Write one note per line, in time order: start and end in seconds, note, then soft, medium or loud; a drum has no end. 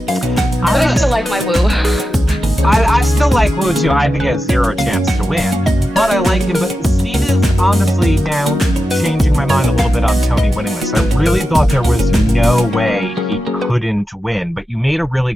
0.00 2.10 F#3 medium
0.00 2.12 B3 medium
0.00 4.45 D#4 loud
0.08 0.18 F#2 loud
0.08 0.19 F#3 medium
0.08 0.19 B3 medium
0.08 0.39 F5 loud
0.08 open hi-hat medium
0.08 shaker soft
0.23 1.14 B1 loud
0.23 0.43 F#3 medium
0.23 0.34 C#4 medium
0.23 0.43 D#4 medium
0.23 0.43 B4 medium
0.23 0.34 F#5 medium
0.23 closed hi-hat medium
0.23 shaker medium
0.23 shaker soft
0.37 0.48 B3 medium
0.37 0.49 D#4 medium
0.37 0.68 F#5 loud
0.37 kick loud
0.37 snare medium
0.37 clap loud
0.37 shaker medium
0.52 0.82 F#3 medium
0.52 0.63 F#3 medium
0.52 0.82 D#4 medium
0.52 0.83 B4 medium
0.52 closed hi-hat medium
0.52 shaker soft
0.52 shaker medium
0.67 0.97 D#5 loud
0.67 0.78 F#5 medium
0.67 muted clean electric guitar stroke soft
0.67 open hi-hat medium
0.67 shaker medium
0.82 0.93 B3 medium
0.82 0.93 C#4 medium
0.82 closed hi-hat medium
0.82 shaker medium
0.96 1.26 F#3 medium
0.96 1.07 F#3 medium
0.96 1.07 B3 medium
0.96 1.27 D#4 medium
0.96 1.27 B4 medium
0.96 1.27 C#5 loud
0.96 kick loud
0.96 shaker medium
1.11 1.22 F#5 medium
1.11 muted clean electric guitar stroke soft
1.11 closed hi-hat soft
1.11 shaker soft
1.26 1.37 B3 medium
1.26 1.86 B4 loud
1.26 open hi-hat medium
1.26 shaker medium
1.40 1.61 F#3 medium
1.40 1.52 F#3 medium
1.40 1.51 B3 medium
1.40 1.61 D#4 medium
1.40 1.61 B4 medium
1.40 closed hi-hat medium
1.40 shaker soft
1.40 shaker medium
1.55 1.96 B1 medium
1.55 1.66 F#5 medium
1.55 kick loud
1.55 snare medium
1.55 clap loud
1.55 shaker medium
1.70 2.00 F#3 medium
1.70 1.81 B3 medium
1.70 1.81 C#4 medium
1.70 2.00 D#4 medium
1.70 2.00 B4 medium
1.70 closed hi-hat medium
1.70 shaker soft
1.70 shaker medium
1.84 1.96 F#3 medium
1.84 3.57 G#4 medium
1.84 muted clean electric guitar stroke soft
1.84 open hi-hat medium
1.84 shaker medium
1.99 2.10 C#4 medium
1.99 2.10 F#5 medium
1.99 closed hi-hat medium
1.99 shaker soft
1.99 shaker medium
2.14 2.34 C#2 loud
2.14 4.47 C#3 medium
2.14 2.44 D#3 medium
2.14 4.47 C#4 medium
2.14 2.44 C#4 medium
2.14 2.25 C#4 medium
2.14 4.47 G#4 loud
2.14 2.44 G#4 medium
2.14 kick loud
2.14 shaker medium
2.28 2.40 G#3 medium
2.28 muted clean electric guitar stroke soft
2.28 clap medium
2.28 closed hi-hat medium
2.28 shaker soft
2.28 shaker medium
2.43 2.54 G#1 loud
2.43 2.54 A#3 medium
2.43 2.54 G#5 medium
2.43 open hi-hat medium
2.43 shaker soft
2.58 3.50 C#2 loud
2.58 2.78 D#3 medium
2.58 2.78 C#4 medium
2.58 2.69 C#4 medium
2.58 2.78 G#4 medium
2.58 closed hi-hat medium
2.58 shaker medium
2.73 2.84 G#3 medium
2.73 2.84 D#4 medium
2.73 kick loud
2.73 snare medium
2.73 clap loud
2.73 shaker medium
2.87 3.18 D#3 medium
2.87 3.18 C#4 medium
2.87 3.18 G#4 loud
2.87 2.98 G#5 medium
2.87 closed hi-hat medium
2.87 shaker medium
2.87 shaker soft
3.02 3.13 C#4 medium
3.02 muted clean electric guitar stroke soft
3.02 open hi-hat medium
3.02 shaker medium
3.17 3.28 G#3 medium
3.17 3.28 C#4 medium
3.17 closed hi-hat medium
3.17 shaker medium
3.17 shaker soft
3.32 3.62 D#3 medium
3.32 3.43 A#3 medium
3.32 3.62 C#4 medium
3.32 3.62 G#4 loud
3.32 3.43 G#5 loud
3.32 kick loud
3.32 shaker medium
3.46 3.57 C#4 medium
3.46 muted clean electric guitar stroke soft
3.46 closed hi-hat soft
3.46 shaker medium
3.46 shaker soft
3.61 3.72 G#3 medium
3.61 open hi-hat medium
3.61 shaker medium
3.76 3.96 D#3 medium
3.76 3.87 A#3 medium
3.76 3.96 C#4 medium
3.76 3.96 G#4 loud
3.76 3.87 G#5 medium
3.76 closed hi-hat medium
3.76 shaker soft
3.76 shaker medium
3.90 4.31 C#2 medium
3.90 4.01 C#4 medium
4.05 4.35 D#3 medium
4.05 4.16 G#3 medium
4.05 4.35 C#4 medium
4.05 4.35 B4 medium
4.20 4.50 B4 medium
4.20 4.31 G#5 loud
4.34 4.45 C#4 medium
4.49 4.70 F#2 loud
4.49 4.79 F#3 medium
4.49 9.16 A#3 medium
4.49 4.80 C#4 medium
4.49 6.83 C#4 medium
4.49 13.70 F#4 medium
4.49 4.80 A#4 medium
4.49 4.80 C#5 loud
4.49 4.60 F#5 loud
4.49 kick loud
4.49 shaker medium
4.64 4.75 A#3 medium
4.64 muted clean electric guitar stroke soft
4.64 closed hi-hat medium
4.64 shaker medium
4.64 shaker soft
4.78 4.89 C#2 medium
4.78 4.90 F#3 medium
4.78 4.90 A#3 medium
4.78 4.92 F5 loud
4.78 open hi-hat medium
4.78 shaker soft
4.93 5.85 F#2 loud
4.93 5.14 F#3 medium
4.93 5.04 C#4 medium
4.93 5.14 C#4 medium
4.93 5.14 C#5 medium
4.93 5.04 F#5 medium
4.93 closed hi-hat medium
4.93 shaker medium
4.93 shaker soft
5.08 5.19 A#3 medium
5.08 5.19 D#4 medium
5.08 5.38 F#5 loud
5.08 kick loud
5.08 snare medium
5.08 clap loud
5.08 shaker medium
5.23 5.34 F#3 medium
5.23 5.53 F#3 medium
5.23 5.53 C#4 medium
5.23 5.53 A#4 medium
5.23 closed hi-hat medium
5.23 shaker soft
5.23 shaker medium
5.37 5.68 F5 loud
5.37 5.48 F#5 medium
5.37 muted clean electric guitar stroke soft
5.37 open hi-hat medium
5.37 shaker medium
5.52 5.63 A#3 medium
5.52 5.63 C#4 medium
5.52 closed hi-hat medium
5.52 shaker medium
5.52 shaker soft
5.66 5.97 F#3 medium
5.66 5.78 F#3 loud
5.66 5.78 A#3 medium
5.66 5.97 C#4 medium
5.66 5.97 F#4 medium
5.66 5.80 D#5 loud
5.66 kick loud
5.66 shaker medium
5.82 5.93 F#5 medium
5.82 muted clean electric guitar stroke soft
5.82 closed hi-hat soft
5.82 shaker soft
5.96 6.07 A#3 medium
5.96 6.57 C#5 loud
5.96 open hi-hat medium
5.96 shaker medium
6.11 6.31 F#3 medium
6.11 6.22 F#3 medium
6.11 6.22 A#3 medium
6.11 6.31 C#4 medium
6.11 6.31 A#4 medium
6.11 closed hi-hat medium
6.11 shaker soft
6.11 shaker medium
6.26 6.67 F#3 medium
6.26 6.37 F#5 loud
6.26 kick loud
6.26 snare medium
6.26 clap loud
6.26 shaker medium
6.40 6.70 F#3 medium
6.40 6.51 A#3 medium
6.40 6.71 C#4 medium
6.40 6.51 C#4 medium
6.40 6.71 G#4 medium
6.40 closed hi-hat medium
6.40 shaker medium
6.55 6.66 F#3 medium
6.55 8.27 A#4 medium
6.55 muted clean electric guitar stroke soft
6.55 open hi-hat medium
6.55 shaker medium
6.70 6.81 C#4 medium
6.70 6.81 F#5 medium
6.70 closed hi-hat medium
6.70 shaker medium
6.70 shaker soft
6.84 7.05 F#2 loud
6.84 7.15 F#3 medium
6.84 6.96 A#3 medium
6.84 7.15 C#4 medium
6.84 11.51 D#4 medium
6.84 7.15 C#5 medium
6.84 kick loud
6.84 shaker medium
6.99 7.10 F#3 medium
6.99 muted clean electric guitar stroke soft
6.99 closed hi-hat medium
6.99 shaker medium
6.99 shaker soft
7.14 7.24 C#2 loud
7.14 7.25 A#3 medium
7.14 7.25 F#5 medium
7.14 open hi-hat medium
7.14 shaker soft
7.29 8.20 F#2 loud
7.29 7.49 F#3 medium
7.29 7.49 C#4 medium
7.29 7.40 C#4 medium
7.29 7.49 A#4 loud
7.29 closed hi-hat medium
7.29 shaker medium
7.29 shaker soft
7.43 7.54 F#3 medium
7.43 7.54 D#4 medium
7.43 kick loud
7.43 snare medium
7.43 clap loud
7.43 shaker medium
7.58 7.88 F#3 medium
7.58 7.88 C#4 medium
7.58 7.88 A#4 loud
7.58 7.69 F#5 medium
7.58 closed hi-hat medium
7.58 shaker medium
7.58 shaker soft
7.73 7.84 A#3 medium
7.73 muted clean electric guitar stroke soft
7.73 open hi-hat medium
7.73 shaker medium
7.88 7.99 F#3 medium
7.88 7.98 C#4 medium
7.88 closed hi-hat medium
7.88 shaker medium
8.02 8.32 F#3 medium
8.02 8.13 A#3 medium
8.02 8.32 C#4 medium
8.02 8.33 A#4 loud
8.02 8.13 F#5 loud
8.02 kick loud
8.02 shaker medium
8.17 8.28 A#3 medium
8.17 muted clean electric guitar stroke soft
8.17 closed hi-hat soft
8.17 shaker soft
8.32 8.43 F#3 medium
8.32 open hi-hat medium
8.32 shaker medium
8.46 8.66 F#3 medium
8.46 8.57 A#3 medium
8.46 8.66 C#4 medium
8.46 8.67 A#4 loud
8.46 8.57 F#5 medium
8.46 closed hi-hat medium
8.46 shaker medium
8.46 shaker soft
8.61 9.02 F#2 loud
8.61 8.72 A#3 medium
8.61 kick loud
8.61 snare medium
8.61 clap loud
8.61 shaker medium
8.75 9.06 F#3 medium
8.75 8.87 F#3 medium
8.75 9.06 C#4 medium
8.75 8.87 C#4 medium
8.75 9.06 D#4 medium
8.75 closed hi-hat soft
8.75 shaker medium
8.91 9.51 B4 loud
8.91 9.02 F#5 medium
8.91 muted clean electric guitar stroke soft
8.91 open hi-hat medium
8.91 shaker medium
9.05 9.16 A#3 medium
9.05 9.16 C#4 medium
9.05 closed hi-hat medium
9.05 shaker medium
9.05 shaker soft
9.20 9.40 B1 loud
9.20 9.50 F#3 medium
9.20 11.53 B3 medium
9.20 9.50 D#4 medium
9.20 9.50 B4 medium
9.20 9.31 F#5 loud
9.20 kick loud
9.20 shaker medium
9.35 9.46 B3 medium
9.35 muted clean electric guitar stroke soft
9.35 closed hi-hat medium
9.35 shaker medium
9.35 shaker soft
9.49 9.60 F#2 loud
9.49 9.60 F#3 medium
9.49 9.60 B3 medium
9.49 9.80 C#5 loud
9.49 open hi-hat medium
9.49 shaker soft
9.64 10.56 B1 loud
9.64 9.84 F#3 medium
9.64 9.75 C#4 medium
9.64 9.84 D#4 medium
9.64 9.84 B4 medium
9.64 9.75 F#5 medium
9.64 closed hi-hat medium
9.64 shaker medium
9.79 9.90 B3 medium
9.79 9.90 D#4 medium
9.79 10.09 F5 loud
9.79 kick loud
9.79 snare medium
9.79 clap loud
9.79 shaker medium
9.93 10.23 F#3 medium
9.93 10.04 F#3 medium
9.93 10.24 D#4 medium
9.93 10.24 B4 medium
9.93 closed hi-hat medium
9.93 shaker medium
9.93 shaker soft
10.08 10.37 D#5 loud
10.08 10.19 F#5 medium
10.08 muted clean electric guitar stroke soft
10.08 open hi-hat medium
10.08 shaker medium
10.23 10.34 B3 medium
10.23 10.34 C#4 medium
10.23 closed hi-hat medium
10.23 shaker medium
10.37 10.68 F#3 medium
10.37 10.49 F#3 medium
10.37 10.48 B3 medium
10.37 10.68 D#4 medium
10.37 10.68 B4 medium
10.37 10.98 D#5 loud
10.37 kick loud
10.37 shaker medium
10.52 10.63 F#5 medium
10.52 muted clean electric guitar stroke soft
10.52 closed hi-hat soft
10.52 shaker soft
10.67 10.78 B3 medium
10.67 open hi-hat medium
10.67 shaker medium
10.82 11.02 F#3 medium
10.82 10.93 F#3 medium
10.82 10.93 B3 medium
10.82 11.02 D#4 medium
10.82 11.02 F4 medium
10.82 closed hi-hat medium
10.82 shaker medium
10.82 shaker soft
10.96 11.37 G#1 medium
10.96 11.10 B4 medium
10.96 11.07 F#5 medium
10.96 kick loud
10.96 snare medium
10.96 clap loud
10.96 shaker medium
11.11 11.41 F#3 medium
11.11 11.22 B3 medium
11.11 11.22 C#4 medium
11.11 11.41 D#4 medium
11.11 11.41 B4 medium
11.11 closed hi-hat medium
11.11 shaker medium
11.25 11.37 F#3 medium
11.25 13.28 A#4 medium
11.25 muted clean electric guitar stroke soft
11.25 open hi-hat medium
11.25 shaker medium
11.40 11.51 C#4 medium
11.40 11.51 F#5 medium
11.40 closed hi-hat medium
11.40 shaker soft
11.40 shaker medium
11.55 11.76 F#1 loud
11.55 11.85 F#3 medium
11.55 11.66 A#3 medium
11.55 13.70 A#3 medium
11.55 13.70 C#4 medium
11.55 11.85 C#4 medium
11.55 11.86 A#4 medium
11.55 kick loud
11.55 shaker medium
11.70 11.81 F#3 medium
11.70 muted clean electric guitar stroke soft
11.70 clap medium
11.70 closed hi-hat medium
11.70 shaker medium
11.70 shaker soft
11.84 11.95 C#2 loud
11.84 11.95 A#3 medium
11.84 11.95 F#5 medium
11.84 open hi-hat medium
11.84 shaker soft
11.99 12.50 F#1 loud
11.99 12.19 F#3 medium
11.99 12.10 C#4 medium
11.99 12.20 C#4 medium
11.99 12.20 A#4 loud
11.99 closed hi-hat medium
11.99 shaker medium
12.14 12.25 F#3 medium
12.14 12.25 D#4 medium
12.14 kick loud
12.14 snare loud
12.14 clap loud
12.14 shaker medium
12.29 12.59 F#3 medium
12.29 12.59 C#4 medium
12.29 12.59 A#4 loud
12.29 12.40 F#5 medium
12.29 closed hi-hat medium
12.29 shaker medium
12.29 shaker soft
12.43 12.54 A#3 medium
12.43 muted clean electric guitar stroke soft
12.43 open hi-hat medium
12.43 shaker medium
12.58 12.69 F#3 medium
12.58 12.69 C#4 medium
12.58 closed hi-hat medium
12.58 shaker medium
12.58 shaker soft
12.73 13.03 F#3 medium
12.73 12.84 C#4 medium
12.73 13.03 C#4 medium
12.73 13.03 A#4 loud
12.73 12.84 F#5 loud
12.87 12.99 A#3 medium
12.87 muted clean electric guitar stroke soft
13.03 13.13 F#3 medium
13.17 13.37 F#3 medium
13.17 13.28 G#3 medium
13.17 13.37 C#4 medium
13.17 13.37 A#4 loud
13.17 13.28 F#5 medium
13.32 13.43 A#3 medium
13.47 13.70 F#3 medium
13.47 13.57 F#3 medium
13.47 13.57 A#3 medium
13.47 13.70 C#4 medium
13.47 13.70 G#4 loud
13.61 13.70 B4 medium
13.61 13.70 F#5 medium
13.61 muted clean electric guitar stroke soft